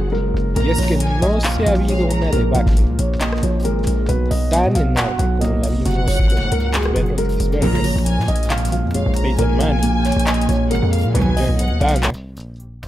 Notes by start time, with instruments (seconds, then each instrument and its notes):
Already playing: 808-style bass F#1, felt piano F#2 F#3 A#3
0.12 felt piano G#3 A#4
0.34 808-style bass F#1
0.56 808-style bass A#1, felt piano A#2 A#4, violin section A#5, closed hi-hat
0.78 808-style bass A#1, felt piano F3 C#5, open hi-hat
1.00 felt piano A#3, violin section G#5, closed hi-hat
1.22 808-style bass A#1, felt piano D#5, closed hi-hat
1.44 felt piano A#2 F5, clap, closed hi-hat
1.56 808-style bass F2
1.66 808-style bass A#1, felt piano F3 F5, closed hi-hat
1.88 felt piano G#3 C#5, violin section F5, closed hi-hat
2.11 violin section A#5, closed hi-hat
2.33 808-style bass A#1, felt piano A#2 A#4, closed hi-hat
2.55 808-style bass A#1, felt piano F3 F5, closed hi-hat
2.66 kick
2.77 felt piano A#3, closed hi-hat
2.88 808-style bass C#2
2.99 808-style bass A#1, felt piano C#5, closed hi-hat
3.21 felt piano A#2 D#5, clap, closed hi-hat
3.33 cross-stick
3.43 808-style bass A#1, felt piano F3 C#5, closed hi-hat
3.64 808-style bass G#1, felt piano G#3 A#4, closed hi-hat
3.87 808-style bass A#1, closed hi-hat
4.09 808-style bass B1, felt piano B2 B4, closed hi-hat
4.31 808-style bass B1, felt piano F#3 D#5, open hi-hat
4.53 felt piano B3, closed hi-hat
4.65 808-style bass B2
4.75 808-style bass B1, felt piano F5, closed hi-hat
4.97 felt piano B2 F#5, clap, closed hi-hat
5.19 808-style bass B1, felt piano F#3 F#5, closed hi-hat
5.41 felt piano A#3 D#5, closed hi-hat
5.63 closed hi-hat
5.85 808-style bass F#1, felt piano F#2 F#4, violin section F#5, closed hi-hat
6.08 808-style bass F#1, felt piano F#3 C#5, open hi-hat
6.19 kick
6.30 felt piano A#3, closed hi-hat
6.52 808-style bass C#2, felt piano A#4, closed hi-hat
6.74 felt piano F#2 G#4, clap, closed hi-hat
6.85 cross-stick
6.96 808-style bass F#1, felt piano F#3, closed hi-hat
7.18 felt piano G#3 A#4, closed hi-hat
7.40 808-style bass F#1, closed hi-hat
7.62 808-style bass A#1, string section C#2 A#2 F3, felt piano A#2 A#4, violin section A#5, closed hi-hat, crash
7.84 808-style bass G#1, felt piano F3 C#5, open hi-hat
7.96 808-style bass A#1
8.06 felt piano A#3, violin section G#5, closed hi-hat
8.18 808-style bass A#2
8.28 808-style bass A#1, felt piano D#5, closed hi-hat
8.36 closed hi-hat
8.43 closed hi-hat
8.50 felt piano A#2 F5, clap, closed hi-hat
8.58 closed hi-hat
8.65 closed hi-hat
8.72 felt piano F3 F5, closed hi-hat
8.84 808-style bass F2
8.94 felt piano G#3 C#5, violin section F5, closed hi-hat
9.06 808-style bass A#1
9.16 violin section A#5, closed hi-hat
9.38 808-style bass A#1, felt piano A#2 A#4, violin section G#5, closed hi-hat
9.61 felt piano F3 F5, closed hi-hat
9.83 felt piano A#3, closed hi-hat
10.05 felt piano C#5, closed hi-hat
10.12 closed hi-hat
10.16 808-style bass A#1, closed hi-hat
10.26 felt piano A#2 D#5, clap, closed hi-hat
10.34 closed hi-hat
10.42 closed hi-hat
10.49 808-style bass A#1, felt piano F3 C#5, closed hi-hat
10.70 808-style bass G#1, felt piano G#3 A#4, violin section F#5, closed hi-hat
10.82 808-style bass F2
10.93 violin section F5, closed hi-hat
11.05 808-style bass A#2
11.14 808-style bass B1, string section D#2 B2 F#3, felt piano B2 B4, violin section G#5, closed hi-hat
11.36 felt piano F#3 D#5, open hi-hat
11.49 808-style bass B1
11.59 felt piano B3, violin section F#5, closed hi-hat
11.71 808-style bass D#2
11.81 808-style bass B1, felt piano F5, closed hi-hat
11.89 closed hi-hat
11.96 closed hi-hat
12.03 felt piano B2 F#5, clap, closed hi-hat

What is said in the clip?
Y es que no se ha habido una debacle tan enorme como la vimos con Ben Roethlisberger, con Peyton Manning, con Joey Montana,